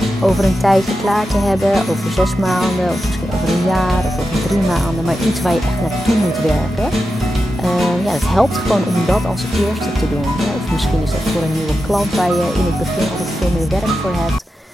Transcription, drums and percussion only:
0.00 snare loud
0.00 closed hi-hat medium
0.28 kick medium
0.28 snare soft
0.28 closed hi-hat medium
0.43 kick loud
0.43 snare soft
0.43 closed hi-hat medium
0.71 snare soft
0.71 closed hi-hat medium
0.87 snare loud
0.87 closed hi-hat medium
1.15 snare soft
1.15 closed hi-hat medium
1.30 kick loud
1.30 snare soft
1.30 closed hi-hat medium
1.59 snare soft
1.59 closed hi-hat medium
1.74 snare loud
1.74 closed hi-hat medium
2.03 snare soft
2.03 closed hi-hat medium
2.17 kick loud
2.17 snare soft
2.17 closed hi-hat medium
2.45 snare soft
2.45 closed hi-hat medium
2.60 snare loud
2.60 closed hi-hat medium
2.89 snare soft
2.89 closed hi-hat medium
3.03 kick loud
3.03 snare soft
3.03 closed hi-hat medium
3.31 kick medium
3.31 snare soft
3.31 closed hi-hat medium
3.46 snare loud
3.46 closed hi-hat medium
3.75 kick medium
3.75 snare soft
3.75 closed hi-hat medium
3.90 kick loud
3.90 snare soft
3.90 closed hi-hat medium
4.19 snare soft
4.19 closed hi-hat medium
4.33 snare loud
4.33 closed hi-hat medium
4.62 snare soft
4.62 closed hi-hat medium
4.76 kick loud
4.76 snare soft
4.76 closed hi-hat medium
5.05 snare soft
5.05 closed hi-hat medium
5.20 snare medium
5.20 closed hi-hat medium
5.48 snare soft
5.48 closed hi-hat medium
5.62 kick loud
5.62 snare soft
5.62 closed hi-hat medium
5.92 snare soft
5.92 closed hi-hat medium
6.06 snare loud
6.06 closed hi-hat medium
6.35 snare soft
6.35 closed hi-hat medium
6.49 kick loud
6.49 snare soft
6.49 closed hi-hat medium
6.77 kick medium
6.77 snare soft
6.77 closed hi-hat medium
6.92 snare loud
6.92 closed hi-hat medium
7.20 kick medium
7.20 snare soft
7.20 closed hi-hat medium
7.35 kick loud
7.35 snare soft
7.35 closed hi-hat medium
7.64 snare soft
7.64 closed hi-hat medium
7.78 snare loud
7.78 closed hi-hat medium
8.08 snare soft
8.08 closed hi-hat medium
8.22 kick loud
8.22 snare soft
8.22 closed hi-hat loud
8.51 snare soft
8.51 closed hi-hat medium
8.65 snare loud
8.65 closed hi-hat medium
8.95 snare soft
8.95 closed hi-hat medium
9.09 kick loud
9.09 snare soft
9.09 closed hi-hat medium
9.38 snare soft
9.38 closed hi-hat medium
9.52 snare loud
9.52 closed hi-hat medium
9.81 snare soft
9.81 closed hi-hat medium
9.96 kick loud
9.96 snare soft
9.96 closed hi-hat medium
10.24 kick medium
10.24 snare soft
10.24 closed hi-hat medium
10.38 snare loud
10.38 closed hi-hat medium
10.67 kick medium
10.67 snare soft
10.67 closed hi-hat medium
10.82 kick loud
10.82 snare soft
10.82 closed hi-hat medium
11.10 snare soft
11.10 closed hi-hat medium
11.25 snare loud
11.25 closed hi-hat medium
11.54 snare soft
11.54 closed hi-hat medium
11.68 kick loud
11.68 snare soft
11.68 closed hi-hat medium
11.97 snare soft
11.97 closed hi-hat medium
12.12 snare loud
12.12 closed hi-hat medium
12.40 snare soft
12.40 closed hi-hat medium
12.55 kick loud
12.55 snare soft
12.55 closed hi-hat medium
12.84 snare soft
12.84 closed hi-hat medium
12.99 snare loud
12.99 closed hi-hat medium
13.28 snare soft
13.28 closed hi-hat medium
13.42 kick loud
13.42 snare soft
13.42 closed hi-hat medium
13.71 kick medium
13.71 snare soft
13.71 closed hi-hat medium
13.86 snare loud
13.86 closed hi-hat medium
14.14 kick medium
14.14 snare soft
14.14 closed hi-hat medium
14.29 kick loud
14.29 snare soft
14.29 closed hi-hat medium

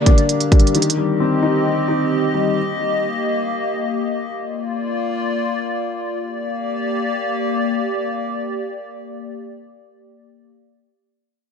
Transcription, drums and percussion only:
0.06 kick medium
0.06 closed hi-hat medium
0.18 closed hi-hat medium
0.29 closed hi-hat medium
0.40 closed hi-hat medium
0.52 kick loud
0.52 closed hi-hat soft
0.60 closed hi-hat medium
0.67 closed hi-hat medium
0.75 closed hi-hat medium
0.82 closed hi-hat medium
0.90 closed hi-hat medium

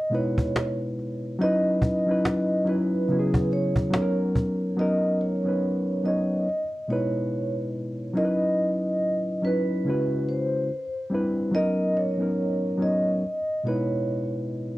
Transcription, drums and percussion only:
0.13 cajon slap soft
0.38 cajon bass loud
0.56 cajon slap loud
0.56 cajon slap medium
0.99 cajon slap soft
1.40 cajon slap soft
1.82 cajon bass medium
2.25 cajon slap loud
2.25 cajon slap medium
2.66 cajon slap soft
3.08 cajon slap soft
3.34 cajon bass medium
3.50 cajon slap soft
3.76 cajon bass medium
3.94 cajon slap loud
3.94 cajon slap medium
4.36 cajon bass medium

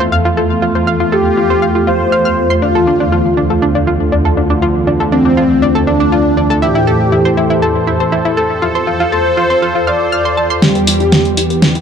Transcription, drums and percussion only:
10.62 snare soft
10.62 closed hi-hat soft
10.75 closed hi-hat soft
10.87 open hi-hat loud
11.00 closed hi-hat soft
11.12 snare soft
11.12 closed hi-hat soft
11.25 closed hi-hat soft
11.37 open hi-hat loud
11.50 closed hi-hat soft
11.62 snare soft
11.62 closed hi-hat soft
11.75 closed hi-hat soft

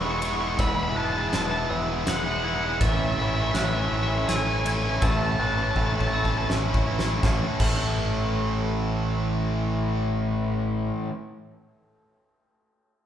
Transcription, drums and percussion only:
0.22 ride medium
0.59 kick loud
0.59 ride medium
1.33 snare loud
1.33 ride medium
2.07 snare loud
2.07 ride medium
2.81 kick loud
2.81 ride medium
3.55 snare loud
3.55 ride medium
4.29 snare medium
4.29 ride loud
4.66 ride medium
5.02 kick loud
5.02 ride medium
5.76 kick medium
6.01 kick medium
6.25 kick medium
6.50 snare loud
6.74 kick loud
6.99 snare medium
7.23 kick loud
7.23 snare loud
7.60 kick loud
7.60 crash loud

